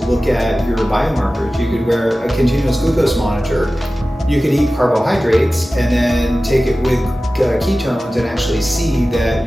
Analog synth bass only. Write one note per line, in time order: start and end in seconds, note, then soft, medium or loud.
0.02 1.10 E1 medium
1.16 1.31 B1 medium
2.30 3.00 G#1 loud
3.06 4.14 E1 loud
4.20 4.35 B1 medium
5.33 5.64 E2 loud
5.71 6.02 B1 loud
6.09 7.17 E1 loud
7.23 7.39 B1 medium
8.37 9.07 G#1 loud
9.13 9.45 E1 medium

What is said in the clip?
look at your biomarkers. You could wear a continuous glucose monitor. You could eat carbohydrates and then take it with uh, ketones and actually see that